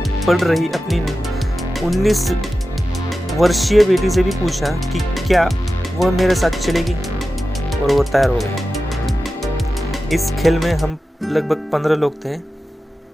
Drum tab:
HH |x-----x-----x-----x-----x-----x-----x-----x-----|x-----x-----x-----x-----x-----x-----x-----x-----|x-----x-----x-----x-----x-----x-----x-----x-----|x-----x-----x-----x-----x-----x-----x-----x-----|
SD |------------o-----------o-----------o-----------|------------o-----------------------o-----------|------------o-----------o-----------o-----------|------------o-----------------------o-----------|
BD |o-----------------------------o-----------------|o-----------------------------o--------o--------|o-----------------------------o-----------------|o-----------------------------o--------o--------|

HH |x-----x-----x-----x-----x-----x-----x-----x-----|x-----x-----x-----x-----x-----x-----x-----x-----|x-----x-----x-----x-----x-----x-----x-----x-----|x-----x-----x-----x-----x-----x-----x-----x-----|
SD |------------o-----------o---o---o---o---o---o---|------------o-----------------------o-----------|------------o-----------o-----------o-----------|------------o-----------------------o-----------|
BD |o-----o-----------------------o-----------------|o-----------------------------o--------o--------|o-----------------------------o-----------------|o-----------------------------o--------o--------|